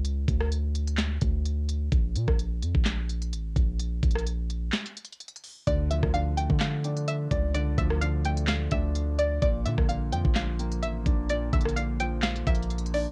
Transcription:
Already playing: C#2
0.05 closed hi-hat
0.28 D2, kick, closed hi-hat
0.40 cross-stick
0.52 closed hi-hat
0.75 closed hi-hat
0.87 closed hi-hat
0.97 snare, clap, closed hi-hat
1.21 D2, kick, closed hi-hat
1.45 closed hi-hat
1.69 closed hi-hat
1.92 A#1, kick, closed hi-hat
2.15 A#2, closed hi-hat
2.28 A#1, kick, cross-stick
2.39 closed hi-hat
2.62 F2, closed hi-hat
2.75 A#1, kick
2.85 snare, clap, closed hi-hat
3.09 closed hi-hat
3.22 closed hi-hat
3.33 A1, closed hi-hat
3.56 A#1, kick, closed hi-hat
3.80 closed hi-hat
4.03 A#1, kick, closed hi-hat
4.11 closed hi-hat
4.16 cross-stick, closed hi-hat
4.27 closed hi-hat
4.50 closed hi-hat
4.72 snare, clap, closed hi-hat
4.86 closed hi-hat
4.97 closed hi-hat
5.05 closed hi-hat
5.12 closed hi-hat
5.20 closed hi-hat
5.28 closed hi-hat
5.36 closed hi-hat
5.44 open hi-hat
5.67 D2 D3 D5, kick, closed hi-hat
5.91 F3 E5, closed hi-hat
6.03 D2, kick, cross-stick
6.14 D3 F5, closed hi-hat
6.37 A3 G5, closed hi-hat
6.50 D3, kick
6.60 F5, snare, clap, closed hi-hat
6.84 D4, closed hi-hat
6.97 closed hi-hat
7.08 E5, closed hi-hat
7.31 C#2 D5, kick, closed hi-hat
7.54 D3 D5, closed hi-hat
7.78 D2 F3 E5, kick, closed hi-hat
7.90 cross-stick
8.01 D3 F5, closed hi-hat
8.25 A3 G5, closed hi-hat
8.37 closed hi-hat
8.47 F5, snare, clap, closed hi-hat
8.71 D2 D4 E5, kick, closed hi-hat
8.95 closed hi-hat
9.18 D5, closed hi-hat
9.42 A#1 A#2 D5, kick, closed hi-hat
9.65 A#2 D3 E5, closed hi-hat
9.78 A#1, kick, cross-stick
9.89 A#2 F5, closed hi-hat
10.12 F2 F3 G5, closed hi-hat
10.25 A#1, kick
10.35 F5, snare, clap, closed hi-hat
10.59 A#3, closed hi-hat
10.72 closed hi-hat
10.82 A1 E5, closed hi-hat
11.06 A#1 D4, kick, closed hi-hat
11.29 A#2 D5, closed hi-hat
11.53 A#1 D3 E5, kick, closed hi-hat
11.61 closed hi-hat
11.65 cross-stick, closed hi-hat
11.76 A#2 F5, closed hi-hat
12.00 F3 G5, closed hi-hat
12.22 F5, snare, clap, closed hi-hat
12.36 closed hi-hat
12.47 A#1 A#3 E5, kick, closed hi-hat
12.55 closed hi-hat
12.62 closed hi-hat
12.70 closed hi-hat
12.78 closed hi-hat
12.86 closed hi-hat
12.94 D4 D5, open hi-hat

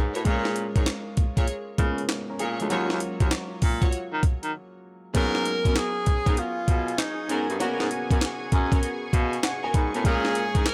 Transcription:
Already playing: G#2 A#3 B3 C#4 F#4
0.14 A2 F#4 A#4 B4 C#5, closed hi-hat
0.25 A#2 G#3 A#3 C#4 F4 G#4 A#4 C#5, kick, closed hi-hat
0.45 snare
0.56 closed hi-hat
0.76 G#2 G#4 A#4 C#5, kick, closed hi-hat
0.86 snare, clap, closed hi-hat
1.17 A#2, kick, closed hi-hat
1.37 A#2 G#4 A#4 C#5, kick, closed hi-hat
1.48 closed hi-hat
1.78 C#3 G#3 A#3 B3 F4, kick, closed hi-hat
1.86 C#4
1.98 closed hi-hat
2.09 snare, clap, closed hi-hat
2.30 C#4 A#4
2.39 A#2 G#4 A#4 C#5, closed hi-hat
2.60 D2 G#3 F4, closed hi-hat
2.70 D#2 F#3 A#3 C#4 F4 F#4 C#5, closed hi-hat
2.90 D#2, snare
3.00 closed hi-hat
3.20 D#2 F4 F#4 C#5, kick, closed hi-hat
3.31 snare, clap, closed hi-hat
3.62 A#2, kick, open hi-hat
3.82 F4 F#4 C#5, kick, closed hi-hat
3.92 closed hi-hat
4.13 D#3
4.23 kick, closed hi-hat
4.43 D#3, closed hi-hat
5.14 G#2 F#3 A#3 B3 C#4 F#4 G#4 A#4 G#5 C#6, kick, closed hi-hat, crash
5.35 snare
5.45 closed hi-hat
5.65 F#2 B3 C#4 F#4 A#4, kick, closed hi-hat
5.76 G#4, snare, clap, closed hi-hat
6.06 G#2, kick, closed hi-hat
6.26 G#2 B3 C#4 F#4 A#4, kick, closed hi-hat
6.37 F4, closed hi-hat
6.68 B2, kick, closed hi-hat
6.88 closed hi-hat
6.98 D#4, snare, clap, closed hi-hat
7.29 G#2 B3 C#4 F#4 A#4, closed hi-hat
7.49 G2, closed hi-hat
7.59 A#3 B3 C#4 F#4 A#4, closed hi-hat
7.80 G#2, snare
7.91 closed hi-hat
8.10 F#2 B3 C#4 F#4 A#4, kick, closed hi-hat
8.21 snare, clap, closed hi-hat
8.52 F#2, kick, closed hi-hat
8.72 B3 C#4 F#4 A#4, kick, closed hi-hat
8.83 closed hi-hat
9.13 B2 F5, kick, closed hi-hat
9.33 closed hi-hat
9.43 F#5, snare, clap, closed hi-hat
9.63 B3 C#4 F#4 A#4 G#5
9.74 G#2 B5, kick, closed hi-hat
9.94 A2 B3 C#4 F#4 A#4, closed hi-hat
10.04 A#2 G#3 A#3 C#4 G#4 A#4 F5 G#5, kick, closed hi-hat
10.25 snare
10.35 closed hi-hat
10.55 G#2 C#4 G#4 A#4, kick, closed hi-hat
10.66 A#4, snare, clap, closed hi-hat

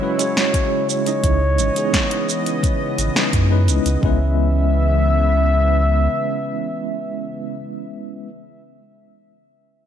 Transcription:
Already playing: C#3 F#3 G#3 E4 C#5
0.01 G#3 C#4 E4 F#4 B4
0.18 G#3 C#4 E4 F#4 C#5, closed hi-hat, shaker
0.37 snare, shaker
0.54 kick, closed hi-hat, shaker
0.89 C#5, shaker
1.06 G#3 C#4 D#4 E4 D#5, closed hi-hat, shaker
1.23 C#2 E3 B3 D#5, kick, closed hi-hat, shaker
1.58 G#1, closed hi-hat, shaker
1.75 G#3 C#4 D#4 E4 G#4, closed hi-hat, shaker
1.93 kick, snare, closed hi-hat, shaker
2.11 closed hi-hat
2.29 shaker
2.46 closed hi-hat, shaker
2.63 kick, closed hi-hat, shaker
2.98 G#1, closed hi-hat, shaker
3.15 G#3 C#4 D#4 E4 B4, snare, shaker
3.33 F#2, kick, closed hi-hat, shaker
3.50 G#3 C#4 D#4 E4 B4
3.68 C#2, closed hi-hat, shaker
3.85 C#2, closed hi-hat, shaker
4.01 C#2 C#3 E3 G#3 B3 C#4 E4 E5, kick
4.06 B4

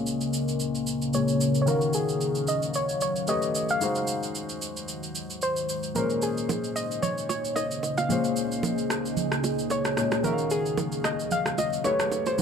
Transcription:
Already playing: A#2 C#3 G#3 A#3 C#4 A#4 D#5 F5
0.07 shaker
0.21 shaker
0.33 shaker
0.48 shaker
0.60 shaker
0.75 shaker
0.87 shaker
1.02 shaker
1.13 A#2 G#3 C#4 C#5, shaker
1.28 shaker
1.41 shaker
1.55 shaker
1.62 C#5
1.66 D#3 F#3 C#4 F#4 A#4 C#5 F5, shaker
1.81 shaker
1.93 G#4, shaker
2.09 shaker
2.21 shaker
2.35 shaker
2.47 D#5, shaker
2.62 shaker
2.74 C#5, shaker
2.89 shaker
3.01 C#5, shaker
3.16 shaker
3.27 A3 G4 B4 C#5 D#5, shaker
3.42 shaker
3.55 shaker
3.69 F5, shaker
3.80 D#3 G#3 D#4 F#4 C5 D#5, shaker
3.95 shaker
4.07 shaker
4.23 shaker
4.35 shaker
4.49 shaker
4.62 shaker
4.77 shaker
4.88 shaker
5.03 shaker
5.15 shaker
5.30 shaker
5.42 C5, shaker
5.56 shaker
5.69 shaker
5.83 shaker
5.95 A#2 C#3 G#3 A#3 C#4 G#4 A#4 C5, low conga, shaker
6.10 shaker
6.22 G#4, shaker
6.38 shaker
6.49 high bongo, low conga, shaker
6.64 shaker
6.76 D#5, shaker
6.91 shaker
7.02 C#5, low conga, shaker
7.18 shaker
7.29 C#5, low bongo, shaker
7.45 shaker
7.56 D#5, high bongo, shaker
7.71 shaker
7.83 high bongo, shaker
7.98 F5, low bongo, shaker
8.09 A#2 G#3 C#4 C5, low conga, shaker
8.24 shaker
8.36 shaker
8.52 shaker
8.63 high bongo, low conga, shaker
8.78 shaker
8.90 cross-stick, shaker
9.06 shaker
9.17 low conga, shaker
9.32 cross-stick, shaker
9.44 low bongo, shaker
9.59 shaker
9.70 C#5, high bongo, shaker
9.85 cross-stick, shaker
9.97 A#2 G#3 C#4 C#5, cross-stick, high bongo, shaker
10.12 cross-stick, low bongo, shaker
10.23 D#3 F#3 C#4 F#4 A#4 C#5 E5 F5, low conga, shaker
10.33 F5
10.38 shaker
10.50 G#4, shaker
10.66 shaker
10.77 high bongo, low conga, shaker
10.92 shaker
11.04 D#5, cross-stick, shaker
11.20 shaker
11.31 F5, low conga, shaker
11.46 cross-stick, shaker
11.58 D#5, low bongo, shaker
11.73 shaker
11.84 A3 G4 B4 C#5, high bongo, shaker
12.00 cross-stick, shaker
12.12 high bongo, shaker
12.26 C5, low bongo, shaker
12.38 G#3

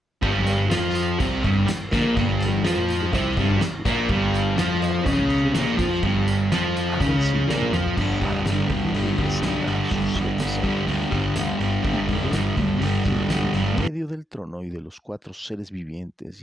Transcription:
0.22 G1 G2 G3, kick, crash
0.47 tambourine, crash
0.70 F2 F3 F4, snare, tambourine, crash
0.95 tambourine, crash
1.19 C2 C3 C4, kick, tambourine, crash
1.43 G1 G2 G3, kick, tambourine, crash
1.67 muted distorted electric guitar stroke, muted picked electric bass stroke, snare, tambourine, crash
1.92 A#1 A#2 A#3, kick, tambourine, crash
2.15 G1 G2 G3, kick, crash
2.40 tambourine, crash
2.64 F2 F3 F4, snare, tambourine, crash
2.88 tambourine, crash
3.12 C2 C3 C4, kick, tambourine, crash
3.37 G1 G2 G3, kick, tambourine, crash
3.61 muted distorted electric guitar stroke, muted picked electric bass stroke, snare, tambourine, crash
3.85 A#1 A#2 A#3, kick, tambourine, crash
4.09 G1 G2 G3, kick, crash
4.34 tambourine, crash
4.57 F2 F3 F4, snare, tambourine, crash
4.82 tambourine, crash
5.05 C#2 C#3 C#4, kick, tambourine, crash
5.30 tambourine, crash
5.53 A#1 A#2 A#3, snare, tambourine, crash
5.78 F2 F3 F4, kick, tambourine, crash
6.03 G1 G2 G3, kick, crash
6.28 tambourine, crash
6.52 F2 F3 F4, snare, tambourine, crash
6.76 tambourine, crash
7.00 C#2 C#3 C#4, kick, tambourine, crash
7.25 crash
7.48 A#1 A#2 A#3, snare, tambourine
7.62 high tom
7.72 F2 F3 F4, mid tom, tambourine
7.86 floor tom
7.96 G1 G2 D3, kick, crash
8.00 G3
8.20 F1 G3, kick, open hi-hat
8.25 D3
8.45 G1 G2 D3, snare, open hi-hat, tambourine
8.50 G3
8.69 D2 D3 G3, kick, open hi-hat
8.94 G1 G2 D3, open hi-hat
8.98 G3
9.18 D2 D3 G3, kick, open hi-hat
9.22 G2
9.42 B1 G2 D3, snare, open hi-hat, tambourine
9.47 G3
9.66 G1 G3, open hi-hat
9.73 D3
9.91 G1 G2 D3, kick, open hi-hat
9.96 G3
10.16 G1 G3, kick, open hi-hat
10.21 D3
10.39 G1 G2 D3, snare, open hi-hat, tambourine
10.44 G3
10.63 G3, kick, open hi-hat
10.68 D3
10.87 D2 G2 D3 G3, open hi-hat
11.01 snare
11.10 G1 D3 G3, kick, open hi-hat
11.15 G2
11.35 D2 G2 D3, snare, open hi-hat, tambourine
11.40 G3
11.59 G1 D3 G3, open hi-hat
11.84 G1 G2 D3 G3, kick, open hi-hat
12.09 F1 G3, kick, open hi-hat
12.13 D3
12.32 G1 G2 D3, snare, open hi-hat, tambourine
12.36 G3
12.57 D2 G3, kick, open hi-hat
12.61 D3
12.81 G1 G2 D3, open hi-hat
12.86 G3
12.94 snare
13.04 D2 G2 D3 G3, kick, open hi-hat
13.28 B1 G2 D3 G3, snare, open hi-hat, tambourine
13.54 G1 G3, open hi-hat
13.58 D3
13.77 G1 G2 D3 G3, kick, open hi-hat

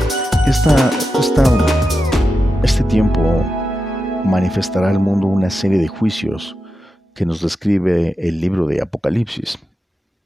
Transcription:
Already playing: D5 F#5
0.01 cross-stick, cabasa
0.10 B3 F#5, open hi-hat, cabasa
0.24 cabasa
0.32 G#1 F#5, kick, cross-stick, closed hi-hat, cabasa
0.46 cabasa
0.55 F#5, open hi-hat, cabasa
0.68 G#1 B3 C#4 F#4 G#4 A#4, cross-stick, closed hi-hat, cabasa
0.77 snare, closed hi-hat, cabasa
0.92 snare, closed hi-hat, cabasa
1.00 C#5 A#5, open hi-hat, cabasa
1.14 B3 C#4 F#4 G#4 A#4, cabasa
1.23 closed hi-hat, cabasa
1.37 F#1, cabasa
1.45 B1 B3 C#4 F#4 G#4 A#4 D#5, kick, open hi-hat, cabasa
1.59 D#2 B3 C#4 F#4 G#4 A#4, cross-stick, cabasa
1.68 snare, closed hi-hat, cabasa
1.82 kick, closed hi-hat, cabasa
1.90 B3 C#4 F#4 G#4 A#4, open hi-hat, cabasa
2.04 cabasa
2.13 F#1 A3 B3 E4 F#4 G#4, kick, snare, clap, impact
2.22 A3
2.29 E5
2.33 G#5

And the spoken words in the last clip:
esta, este tiempo manifestará al mundo una serie de juicios que nos describe el libro de Apocalipsis.